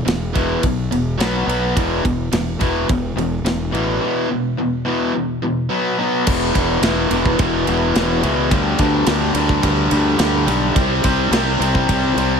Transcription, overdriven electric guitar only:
0.05 E2 B2
0.33 E2 B2 E3
0.62 E2 B2
0.91 E2 B2
1.18 B2 F#3 B3
1.46 B2 F#3 B3
1.75 E2 B2 E3
2.04 E2 B2
2.32 E2 B2
2.60 E2 B2 E3
2.88 E2 B2
3.17 E2 B2
3.45 E2 B2
3.72 E2 B2 E3
4.01 E2 B2 E3
4.30 E2 B2
4.58 E2 B2
4.85 E2 B2 E3
5.14 E2 B2
5.42 E2 B2
5.69 B2 F#3 B3
5.98 B2 F#3 B3
6.25 E2 B2 E3
6.54 E2 B2 E3
6.83 E2 B2 E3
7.11 E2 B2 E3
7.39 E2 B2 E3
7.68 E2 B2 E3
7.95 E2 B2 E3
8.22 E2 B2 E3
8.51 G2 D3 G3
8.79 G2 D3 G3
9.07 G2 D3 G3
9.34 G2 D3 G3
9.61 G2 D3 G3
9.91 G2 D3 G3
10.18 G2 D3 G3
10.45 G2 D3 G3
10.75 C3 G3 C4
11.03 C3 G3 C4
11.32 C3 G3 C4
11.60 C3 G3 C4
11.88 C3 G3 C4
12.16 C3 G3 C4

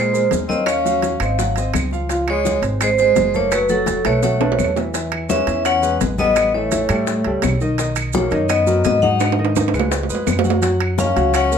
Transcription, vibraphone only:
Already playing: C5
0.49 D#5
0.66 F5
2.30 C#5
2.82 C5
3.00 C5
3.36 C#5
3.52 B4
3.70 A4
4.06 C#5
4.24 C#5
5.30 E5
5.66 F#5
6.19 D#5
6.55 C#5
8.15 C#5
8.49 D#5
8.85 D#5
9.02 F#5
11.00 F5
11.35 F#5

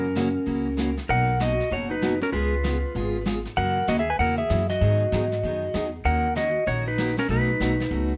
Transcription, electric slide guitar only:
Already playing: C#4 A#4
1.09 A#4 F#5
1.41 F#4 D#5
1.72 F#4 C#5
1.90 D#4 B4
2.22 C#4 A#4
2.32 F4 B4
3.57 A#4 F#5
3.88 F#4 D#5
3.99 G#4 E5
4.10 B4 G#5
4.19 A#4 F#5
4.38 G#4 E5
4.70 F#4 D#5
6.05 A#4 F#5
6.37 F#4 D#5
6.67 F#4 C#5
6.87 D#4 B4
7.19 C#4 A#4
7.30 D#4 B4

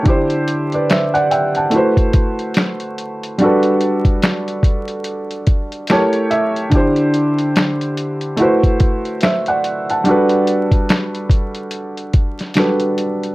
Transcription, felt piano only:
Already playing: C#5
0.03 D3 D4 E4
0.07 G4 C5
0.74 B4 D5
0.90 C5 E5
1.14 D5 F#5
1.31 E5 G5
1.56 F#5 A5
1.70 A3 E4 F#4
1.75 B4 C5
3.38 G3 D4 F#4
3.43 A4 B4
5.89 A3 E4 G4 A#4 C#5 A5
6.31 E5
6.70 D3 D4 E4
6.75 G4 C5
8.36 A3 E4 F#4
8.42 B4 C5
9.23 C5 E5
9.48 D5 F#5
9.90 F#5 A5
10.04 G3 D4 F#4
10.09 A4 B4
12.55 G3 D4 F#4 A4 B4

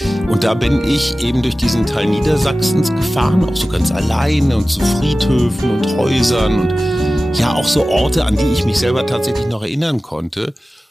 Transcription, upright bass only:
0.04 G2
0.23 G2
0.63 D2
0.83 C2
1.62 D2
1.82 D2
2.21 A1
2.41 A1
3.21 G#1
3.41 G#1
3.81 D#2
4.01 D#2
4.79 A#1
4.99 A#1
5.39 F2
5.59 F2
6.38 F#1
6.58 F#1
6.98 D2
7.17 D2
7.97 B1
8.17 B1
8.56 F#2
8.76 F#2

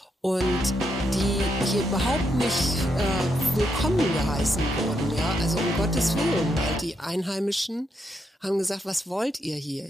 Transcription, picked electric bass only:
0.41 C2
0.61 C2
0.81 C2
1.00 C2
1.20 E1
1.40 C2
1.61 C2
1.80 E1
2.00 F1
2.20 F1
2.42 F1
2.60 F1
2.81 F2
3.00 F1
3.20 F1
3.40 F1
3.61 D1
3.79 D1
3.98 D2
4.20 D1
4.39 F1
4.59 D1
4.79 D1
4.99 G#1
5.17 A1
5.38 A1
5.60 A1
5.77 A1
5.98 A2
6.19 A1
6.38 A1
6.57 D1

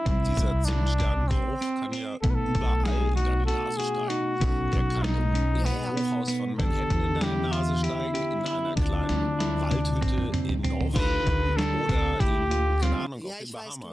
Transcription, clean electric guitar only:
0.05 C4
0.68 E4
0.99 D4
1.31 C4
1.61 C4
1.92 C4
2.23 B3
2.85 D#4
3.16 D#4
3.47 F#4
3.79 F#4
4.10 D#4
4.41 C#4
5.03 D#4
5.34 C#4
5.65 B3
5.96 B3
6.28 B3
6.59 D4
7.21 E4
7.52 E5
7.83 G4
8.14 G4
8.46 E4
8.77 D4
9.39 E4
9.70 D4
10.01 C4
10.32 C4
10.63 C4
10.95 F4
11.57 D4
11.88 C4
12.20 E4
12.50 F4
12.82 C4

